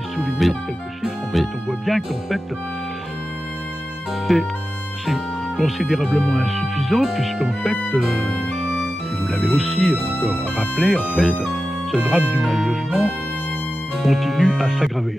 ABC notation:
X:1
M:3/4
L:1/16
Q:1/4=61
K:Gphr
V:1 name="Violin"
a2 g f a4 z2 g2 | c'4 b2 c'2 b2 a2 | g4 f2 =b2 c'2 d'2 | [K:Cphr] =e'6 c'2 _e'2 d'2 |
c'2 b2 c'4 d2 e2 |]
V:2 name="Oboe"
A2 G F A4 z2 G2 | c4 B2 c2 B2 A2 | G4 F2 =B2 c2 d2 | [K:Cphr] =e6 c2 _e2 d2 |
c2 B2 c3 z D2 E2 |]
V:3 name="Harpsichord"
F,,4 [A,,CFc]4 [F,,=B,DG]4 | E,,4 [G,,CEG]4 [F,,CDA]4 | G,,4 [A,,=B,DG]4 [F,,B,DG]4 | [K:Cphr] =E,,4 [C,,B,CG]4 [F,,A,CF]4 |
E,4 [E,,CG]4 [D,B,DF]4 |]
V:4 name="Cello" clef=bass
F,,4 A,,4 F,,4 | E,,4 G,,4 F,,4 | G,,4 A,,4 F,,4 | [K:Cphr] =E,,4 C,,4 F,,4 |
E,4 E,,4 D,4 |]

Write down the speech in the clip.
souligné en quelques chiffres, en fait, on voit bien qu'en fait, c'est considérablement insuffisant, puisqu'en fait, euh, et vous l'avez aussi encore rappelé, en fait, ce drame du mal logement continue à s'aggraver.